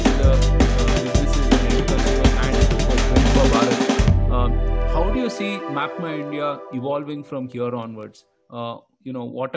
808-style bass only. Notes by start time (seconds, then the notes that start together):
Already playing: E1
0.24 G1
0.60 F#1
1.15 E1
2.25 E1
2.61 E1
3.16 G1
3.99 D1
4.08 E1